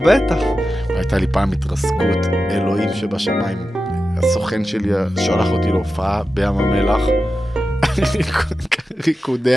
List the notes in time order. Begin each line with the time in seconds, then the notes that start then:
Already playing: A#3 D#4 F4 F#4 C5
0.06 G#1
0.42 A4
0.55 A#1 A#4
0.90 A#4
1.03 C2
1.49 C#2
1.84 A4
1.97 F2 A#3 C#4 F4 G4 C5
2.01 A#4
2.33 A#4
2.46 G2
2.78 A#3 C#4 F4 G4 C5
2.94 G#2
3.27 A#3 C#4 F4 G4 A#4 D#5
3.40 A#2
3.75 G4
3.89 F2
4.23 C5
4.36 G#2
4.83 F#2
5.16 A#3 D#4 F4 F#4 C5
5.31 F2
5.78 D#2
6.27 C2
6.59 A#3 D#4 F4 F#4 C5
6.74 G#1
7.08 C5
7.21 A#1
7.56 A#4
7.68 C2
8.02 D#5
8.16 D#2